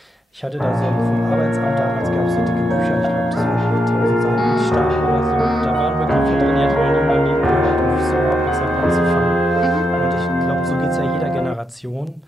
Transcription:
0.58 1.96 A#1 soft
0.58 3.33 C#4 soft
0.58 3.33 F4 soft
0.58 3.37 C#5 soft
0.58 3.34 F5 soft
0.97 1.52 A#3 soft
1.30 2.01 A#4 medium
1.30 1.86 C#5 soft
1.66 2.22 F5 soft
2.00 2.56 F2 soft
2.00 2.68 F4 medium
2.37 2.91 A#3 soft
2.69 3.39 D#4 medium
2.69 3.24 C#5 soft
3.04 3.38 F5 soft
3.35 4.68 A#1 soft
3.35 7.38 A#3 soft
3.35 4.06 D4 medium
3.35 4.71 G#4 soft
3.35 4.70 F5 soft
3.35 4.69 G#5 soft
3.71 4.25 A#3 soft
4.02 4.38 F4 medium
4.02 4.57 A#4 soft
4.38 5.70 F#4 medium
4.38 4.72 G#5 soft
4.70 6.02 D#2 medium
4.70 6.06 F#4 soft
4.70 6.03 D#5 soft
4.70 6.06 F#5 soft
5.06 5.60 A#3 soft
5.40 5.93 A#4 soft
5.75 6.07 F#5 soft
6.05 7.40 C#2 medium
6.05 7.43 F4 medium
6.05 7.14 C#5 medium
6.05 7.43 F5 medium
6.41 6.95 C#4 soft
6.75 7.40 A#4 medium
6.75 7.30 A#4 soft
7.09 7.44 F5 soft
7.42 8.80 D#2 medium
7.42 11.44 C4 medium
7.42 8.83 D#4 medium
7.42 7.97 F4 medium
7.42 11.39 C5 medium
7.42 8.52 F#5 medium
7.78 8.34 C4 soft
7.95 8.49 F#4 medium
8.12 8.69 C5 soft
8.47 8.82 G#4 medium
8.47 8.83 F#5 soft
8.82 10.25 F2 medium
8.82 11.54 F4 soft
8.82 9.55 G#4 medium
8.82 11.54 F5 medium
9.18 9.78 C4 soft
9.54 11.02 A4 medium
9.54 10.15 C5 soft
9.93 10.52 F5 soft
10.29 10.88 C3 soft
10.68 11.25 C4 soft
11.02 11.54 C5 soft
11.38 11.54 F5 soft

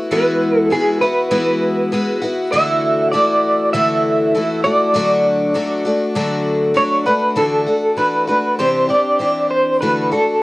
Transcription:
0.00 0.11 B3 soft
0.00 0.11 E4 medium
0.00 0.11 F#4 medium
0.11 0.75 E3 medium
0.11 0.69 G#3 medium
0.11 0.70 B3 medium
0.11 0.72 E4 medium
0.11 0.72 F#4 medium
0.11 0.60 B4 medium
0.60 0.72 A4 medium
0.70 1.01 G#3 medium
0.70 1.01 B3 medium
0.70 1.01 E4 medium
0.70 1.00 F#4 medium
0.70 1.00 G#4 medium
1.01 1.30 B3 soft
1.01 1.30 E4 medium
1.01 1.31 F#4 medium
1.01 2.18 B4 medium
1.31 1.91 E3 medium
1.31 1.91 G#3 medium
1.31 1.92 B3 medium
1.31 1.92 E4 medium
1.31 1.93 F#4 medium
1.92 2.22 G#3 medium
1.92 2.22 B3 medium
1.92 2.22 E4 medium
1.92 2.20 F#4 medium
2.22 2.53 B3 soft
2.22 2.52 E4 medium
2.22 2.52 F#4 medium
2.52 3.16 D3 medium
2.52 3.11 E3 medium
2.52 3.13 A3 medium
2.52 3.12 E4 medium
2.52 3.14 F#4 medium
2.52 3.11 E5 loud
3.11 3.72 E3 medium
3.11 3.74 A3 medium
3.11 3.73 E4 medium
3.11 3.75 F#4 medium
3.11 3.73 D5 loud
3.73 4.37 D3 medium
3.73 4.33 E3 medium
3.73 4.35 A3 medium
3.73 4.34 E4 medium
3.73 4.36 F#4 medium
3.73 4.63 E5 loud
4.34 4.64 E3 medium
4.34 4.65 A3 medium
4.34 4.64 E4 medium
4.34 4.63 F#4 medium
4.64 4.94 A3 soft
4.64 4.95 E4 soft
4.64 4.94 F#4 medium
4.64 6.73 D5 medium
4.94 5.55 D3 medium
4.94 5.53 F#3 medium
4.94 5.54 A3 medium
4.94 5.54 D4 medium
4.94 5.55 F#4 medium
5.54 5.85 F#3 medium
5.54 5.86 A3 medium
5.54 5.85 D4 medium
5.54 5.84 F#4 medium
5.85 6.15 A3 soft
5.85 6.15 D4 medium
5.85 6.15 F#4 medium
6.15 6.76 D3 medium
6.15 6.73 F#3 medium
6.15 6.74 A3 medium
6.15 6.75 D4 medium
6.15 6.76 F#4 medium
6.74 7.06 F#3 medium
6.74 7.07 A3 medium
6.74 7.06 D4 medium
6.74 7.05 F#4 medium
6.74 7.06 C#5 medium
7.06 7.36 A3 soft
7.06 7.35 D4 soft
7.06 7.36 F#4 medium
7.06 7.38 B4 medium
7.36 7.67 D3 medium
7.36 7.67 E3 medium
7.36 7.67 A3 medium
7.36 7.67 D4 medium
7.36 7.65 F#4 medium
7.36 8.00 A4 medium
7.67 7.96 A3 soft
7.67 7.97 D4 soft
7.67 7.97 F#4 soft
7.97 8.28 E3 soft
7.97 8.28 A3 medium
7.97 8.27 D4 medium
7.97 8.26 F#4 medium
7.97 8.27 B4 medium
8.27 8.59 A3 soft
8.27 8.59 D4 soft
8.27 8.59 F#4 soft
8.27 8.59 B4 medium
8.59 8.90 C3 medium
8.59 8.90 E3 medium
8.59 8.89 C4 medium
8.59 8.88 D4 medium
8.59 8.87 G4 medium
8.59 8.88 C5 medium
8.89 9.19 C4 soft
8.89 9.19 D4 soft
8.89 9.20 G4 soft
8.89 9.50 D5 medium
9.19 9.81 E3 medium
9.19 9.81 C4 medium
9.19 9.82 D4 medium
9.19 9.82 G4 medium
9.51 9.80 C5 medium
9.81 10.12 D3 medium
9.81 10.12 E3 medium
9.81 10.13 A3 medium
9.81 10.11 D4 medium
9.81 10.10 F#4 medium
9.81 10.10 B4 medium
10.11 10.42 A3 soft
10.11 10.42 D4 soft
10.11 10.42 F#4 soft
10.11 10.42 A4 medium

